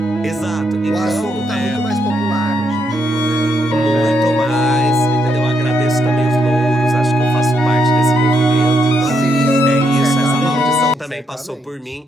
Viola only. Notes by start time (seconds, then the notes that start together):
Already playing: D#4
0.15 E4
0.38 D#4
1.27 B3
2.11 C#4
2.92 D#4
3.73 D#4
4.50 D#4
5.28 D#4
7.57 D#4
9.09 A#3
9.83 A#3
10.57 B3